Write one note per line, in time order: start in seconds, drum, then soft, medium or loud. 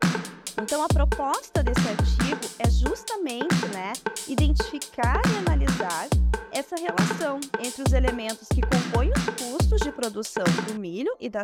0.03 snare loud
0.03 closed hi-hat medium
0.15 cross-stick medium
0.25 closed hi-hat medium
0.47 closed hi-hat medium
0.58 cross-stick medium
0.68 open hi-hat loud
0.90 kick loud
0.90 closed hi-hat medium
1.12 cross-stick medium
1.12 closed hi-hat medium
1.34 closed hi-hat medium
1.55 kick medium
1.55 closed hi-hat medium
1.67 cross-stick soft
1.77 snare loud
1.77 closed hi-hat medium
1.99 kick loud
1.99 cross-stick medium
1.99 closed hi-hat medium
2.21 snare medium
2.21 closed hi-hat medium
2.32 cross-stick medium
2.42 open hi-hat loud
2.64 kick loud
2.64 closed hi-hat medium
2.86 cross-stick medium
2.86 closed hi-hat soft
3.08 closed hi-hat medium
3.29 closed hi-hat medium
3.41 cross-stick medium
3.51 snare loud
3.51 closed hi-hat medium
3.63 cross-stick medium
3.73 closed hi-hat medium
3.95 closed hi-hat medium
4.06 cross-stick medium
4.16 open hi-hat medium
4.38 kick loud
4.38 closed hi-hat medium
4.60 cross-stick medium
4.60 closed hi-hat medium
4.82 closed hi-hat medium
5.03 kick medium
5.03 closed hi-hat medium
5.15 cross-stick medium
5.25 snare loud
5.25 closed hi-hat medium
5.47 kick loud
5.47 cross-stick medium
5.47 closed hi-hat soft
5.68 snare medium
5.68 closed hi-hat medium
5.80 cross-stick medium
5.90 open hi-hat medium
6.12 kick loud
6.12 closed hi-hat medium
6.34 cross-stick medium
6.34 closed hi-hat soft
6.55 closed hi-hat medium
6.77 closed hi-hat medium
6.89 cross-stick medium
6.99 snare loud
6.99 closed hi-hat medium
7.11 cross-stick medium
7.21 closed hi-hat soft
7.42 closed hi-hat medium
7.54 cross-stick medium
7.64 open hi-hat medium
7.86 kick loud
7.86 closed hi-hat medium
8.08 cross-stick medium
8.08 closed hi-hat soft
8.29 closed hi-hat medium
8.51 kick medium
8.51 closed hi-hat medium
8.63 cross-stick medium
8.73 snare loud
8.73 closed hi-hat medium
8.95 kick loud
8.95 cross-stick medium
8.95 closed hi-hat medium
9.16 snare medium
9.16 closed hi-hat medium
9.28 cross-stick medium
9.38 open hi-hat loud
9.60 kick loud
9.60 closed hi-hat medium
9.81 cross-stick medium
9.81 closed hi-hat medium
10.03 closed hi-hat medium
10.25 closed hi-hat medium
10.37 cross-stick medium
10.47 snare loud
10.47 closed hi-hat medium
10.58 cross-stick medium
10.68 closed hi-hat medium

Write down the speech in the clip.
Então, a proposta desse artigo é justamente né, identificar e analisar essa relação entre os elementos que compõem os custos de produção do milho e da